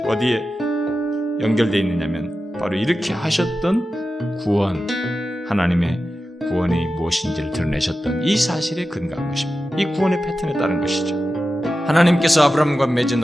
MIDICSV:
0, 0, Header, 1, 2, 480
1, 0, Start_track
1, 0, Tempo, 828729
1, 18, Time_signature, 4, 2, 24, 8
1, 7652, End_track
2, 0, Start_track
2, 0, Title_t, "Steel-string acoustic guitar"
2, 0, Program_c, 0, 25
2, 20, Note_on_c, 0, 40, 69
2, 26, Note_on_c, 0, 68, 67
2, 345, Note_on_c, 0, 62, 56
2, 467, Note_off_c, 0, 40, 0
2, 504, Note_on_c, 0, 40, 77
2, 827, Note_on_c, 0, 56, 60
2, 950, Note_off_c, 0, 40, 0
2, 985, Note_on_c, 0, 40, 73
2, 1430, Note_off_c, 0, 40, 0
2, 1471, Note_on_c, 0, 44, 61
2, 1778, Note_off_c, 0, 44, 0
2, 1781, Note_on_c, 0, 45, 68
2, 1926, Note_off_c, 0, 68, 0
2, 1928, Note_off_c, 0, 62, 0
2, 1944, Note_off_c, 0, 45, 0
2, 1948, Note_off_c, 0, 56, 0
2, 1958, Note_on_c, 0, 47, 77
2, 1961, Note_on_c, 0, 69, 66
2, 2275, Note_on_c, 0, 63, 54
2, 2398, Note_off_c, 0, 47, 0
2, 2432, Note_on_c, 0, 47, 75
2, 2749, Note_on_c, 0, 56, 59
2, 2829, Note_off_c, 0, 56, 0
2, 2829, Note_on_c, 0, 59, 49
2, 2875, Note_off_c, 0, 47, 0
2, 2917, Note_on_c, 0, 47, 79
2, 3357, Note_off_c, 0, 47, 0
2, 3388, Note_on_c, 0, 47, 68
2, 3704, Note_off_c, 0, 63, 0
2, 3711, Note_on_c, 0, 63, 57
2, 3833, Note_off_c, 0, 47, 0
2, 3850, Note_off_c, 0, 63, 0
2, 3853, Note_off_c, 0, 69, 0
2, 3868, Note_off_c, 0, 59, 0
2, 3872, Note_on_c, 0, 47, 71
2, 3882, Note_on_c, 0, 69, 68
2, 4199, Note_on_c, 0, 63, 53
2, 4315, Note_off_c, 0, 47, 0
2, 4361, Note_on_c, 0, 47, 70
2, 4666, Note_on_c, 0, 59, 64
2, 4799, Note_off_c, 0, 47, 0
2, 4830, Note_on_c, 0, 47, 81
2, 5273, Note_off_c, 0, 47, 0
2, 5314, Note_on_c, 0, 49, 54
2, 5622, Note_off_c, 0, 49, 0
2, 5628, Note_on_c, 0, 51, 63
2, 5765, Note_off_c, 0, 59, 0
2, 5770, Note_off_c, 0, 69, 0
2, 5772, Note_off_c, 0, 63, 0
2, 5782, Note_on_c, 0, 40, 77
2, 5787, Note_off_c, 0, 51, 0
2, 5791, Note_on_c, 0, 68, 75
2, 6108, Note_on_c, 0, 62, 58
2, 6227, Note_off_c, 0, 40, 0
2, 6266, Note_on_c, 0, 42, 70
2, 6568, Note_off_c, 0, 42, 0
2, 6570, Note_on_c, 0, 44, 71
2, 6723, Note_off_c, 0, 68, 0
2, 6724, Note_off_c, 0, 62, 0
2, 6734, Note_off_c, 0, 44, 0
2, 6736, Note_on_c, 0, 45, 90
2, 6744, Note_on_c, 0, 52, 70
2, 6746, Note_on_c, 0, 61, 74
2, 6751, Note_on_c, 0, 64, 64
2, 6754, Note_on_c, 0, 67, 72
2, 7058, Note_off_c, 0, 64, 0
2, 7065, Note_on_c, 0, 64, 64
2, 7182, Note_off_c, 0, 45, 0
2, 7225, Note_on_c, 0, 45, 63
2, 7532, Note_off_c, 0, 61, 0
2, 7542, Note_on_c, 0, 61, 61
2, 7652, Note_off_c, 0, 45, 0
2, 7652, Note_off_c, 0, 52, 0
2, 7652, Note_off_c, 0, 61, 0
2, 7652, Note_off_c, 0, 64, 0
2, 7652, Note_off_c, 0, 67, 0
2, 7652, End_track
0, 0, End_of_file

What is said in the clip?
어디에 연결되어 있느냐면 바로 이렇게 하셨던 구원, 하나님의 구원이 무엇인지를 드러내셨던 이 사실에 근거한 것입니다. 이 구원의 패턴에 따른 것이죠. 하나님께서 아브라함과 맺은